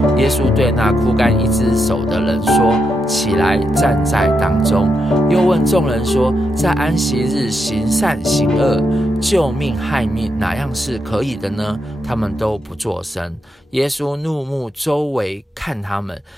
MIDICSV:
0, 0, Header, 1, 3, 480
1, 0, Start_track
1, 0, Key_signature, -1, "minor"
1, 0, Tempo, 821918
1, 18, Time_signature, 3, 2, 24, 8
1, 1937, Tempo, 892857
1, 2897, Tempo, 969305
1, 3377, Tempo, 1047120
1, 3857, Tempo, 1138520
1, 7099, End_track
2, 0, Start_track
2, 0, Title_t, "Felt piano"
2, 0, Program_c, 0, 0
2, 0, Control_c, 0, 64, 127
2, 0, Note_on_c, 0, 62, 31
2, 16, Note_on_c, 0, 38, 38
2, 20, Note_on_c, 0, 74, 50
2, 29, Control_c, 0, 64, 0
2, 119, Control_c, 0, 64, 127
2, 161, Note_off_c, 0, 62, 0
2, 258, Note_on_c, 0, 45, 30
2, 494, Note_on_c, 0, 65, 36
2, 637, Note_off_c, 0, 45, 0
2, 731, Note_on_c, 0, 45, 36
2, 873, Note_off_c, 0, 65, 0
2, 969, Note_on_c, 0, 65, 36
2, 1110, Note_off_c, 0, 45, 0
2, 1183, Note_off_c, 0, 74, 0
2, 1210, Note_on_c, 0, 62, 33
2, 1349, Note_off_c, 0, 65, 0
2, 1421, Note_off_c, 0, 38, 0
2, 1443, Note_on_c, 0, 79, 65
2, 1445, Note_on_c, 0, 38, 46
2, 1447, Note_off_c, 0, 62, 0
2, 1456, Control_c, 0, 64, 0
2, 1565, Control_c, 0, 64, 127
2, 1690, Note_on_c, 0, 62, 33
2, 1939, Note_on_c, 0, 67, 38
2, 2081, Note_off_c, 0, 62, 0
2, 2152, Note_off_c, 0, 79, 0
2, 2174, Note_on_c, 0, 77, 55
2, 2176, Note_on_c, 0, 50, 34
2, 2317, Note_off_c, 0, 67, 0
2, 2395, Note_off_c, 0, 77, 0
2, 2410, Note_on_c, 0, 67, 31
2, 2413, Note_on_c, 0, 76, 57
2, 2556, Note_off_c, 0, 50, 0
2, 2652, Note_on_c, 0, 62, 32
2, 2797, Note_off_c, 0, 67, 0
2, 2876, Note_off_c, 0, 38, 0
2, 2877, Note_off_c, 0, 76, 0
2, 2898, Note_on_c, 0, 38, 38
2, 2898, Note_on_c, 0, 74, 47
2, 2909, Control_c, 0, 64, 0
2, 3011, Control_c, 0, 64, 127
2, 3038, Note_off_c, 0, 62, 0
2, 3137, Note_on_c, 0, 50, 27
2, 3376, Note_on_c, 0, 67, 32
2, 3520, Note_off_c, 0, 50, 0
2, 3614, Note_on_c, 0, 50, 26
2, 3758, Note_off_c, 0, 67, 0
2, 3859, Note_on_c, 0, 67, 23
2, 3997, Note_off_c, 0, 50, 0
2, 4077, Note_off_c, 0, 74, 0
2, 4088, Note_on_c, 0, 62, 23
2, 4239, Note_off_c, 0, 67, 0
2, 4319, Note_off_c, 0, 38, 0
2, 4332, Note_on_c, 0, 38, 28
2, 4333, Note_off_c, 0, 62, 0
2, 4336, Note_on_c, 0, 74, 36
2, 4347, Control_c, 0, 64, 0
2, 4362, Note_on_c, 0, 50, 26
2, 4392, Note_on_c, 0, 62, 26
2, 4422, Note_on_c, 0, 65, 31
2, 4426, Control_c, 0, 64, 127
2, 4450, Note_on_c, 0, 69, 28
2, 4480, Note_on_c, 0, 77, 28
2, 6044, Note_off_c, 0, 38, 0
2, 6047, Note_off_c, 0, 74, 0
2, 6074, Note_off_c, 0, 50, 0
2, 6103, Note_off_c, 0, 62, 0
2, 6133, Note_off_c, 0, 65, 0
2, 6162, Note_off_c, 0, 69, 0
2, 6191, Note_off_c, 0, 77, 0
2, 7099, End_track
3, 0, Start_track
3, 0, Title_t, "Cello section"
3, 0, Program_c, 1, 48
3, 0, Note_on_c, 1, 38, 46
3, 1423, Note_off_c, 1, 38, 0
3, 1444, Note_on_c, 1, 38, 48
3, 4202, Note_off_c, 1, 38, 0
3, 4337, Note_on_c, 1, 38, 37
3, 6048, Note_off_c, 1, 38, 0
3, 7099, End_track
0, 0, End_of_file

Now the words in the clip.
耶稣对那枯干一只手的人说：“起来，站在当中。”又问众人说：“在安息日行善行恶，救命害命，哪样是可以的呢？他们都不作声。耶稣怒目周围看他们，